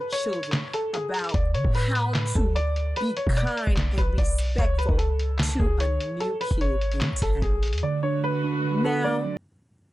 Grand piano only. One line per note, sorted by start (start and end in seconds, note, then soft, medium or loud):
0.12 0.70 C#5 medium
0.74 0.89 A4 medium
0.93 1.32 G#4 medium
1.34 1.50 D5 medium
1.54 1.70 C#5 medium
1.75 2.32 B4 medium
2.36 2.51 A4 medium
2.56 2.94 D5 loud
2.97 3.12 B4 medium
3.17 3.32 C#5 medium
3.37 3.94 D5 medium
3.98 4.13 B4 medium
4.18 4.56 D5 medium
4.59 4.74 C#5 medium
4.78 4.94 B4 medium
4.98 5.56 A4 medium
5.60 5.75 G#4 medium
5.80 6.18 C#5 medium
6.20 6.36 A4 medium
6.41 6.56 B4 medium
6.61 7.18 C#5 medium
7.22 7.38 A4 medium
7.42 7.80 G#4 medium
7.83 7.98 D5 medium
8.03 8.18 C#5 medium
8.24 8.81 B4 medium
8.85 9.00 A4 medium
9.04 9.37 D5 loud